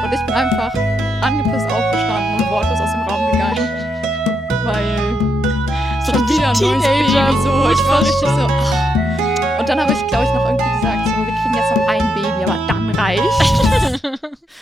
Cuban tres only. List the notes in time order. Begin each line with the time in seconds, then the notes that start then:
Already playing: B4
0.28 E5
0.75 B4
0.99 E4
1.23 G#4
1.69 C#5
1.93 E4
2.40 C#5
2.63 E5
3.09 C#5
3.33 A4
3.56 B4
4.04 E5
4.50 B4
4.74 E4
4.97 G#4
5.44 B4
5.68 E4
6.15 B4
6.38 E5
6.85 B4
7.08 G#4
7.32 A4
7.78 C#5
8.25 A4
8.49 C#4
8.72 F#4
9.19 G#4
9.42 C#4
9.88 G#4
10.12 C#5
10.59 G#4
10.83 E4
11.06 A4
11.53 C#5
12.00 A4
12.23 C#4
12.47 E4
12.94 A4
13.17 C#4
13.64 E4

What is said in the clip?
Und ich bin einfach angepisst aufgestanden und wortlos aus dem Raum gegangen. weil So schon wieder ein neues Baby. So, ich war richtig so, ach. Und dann habe ich, glaube ich, noch irgendwie gesagt, so, wir kriegen jetzt noch ein Baby, aber dann reicht.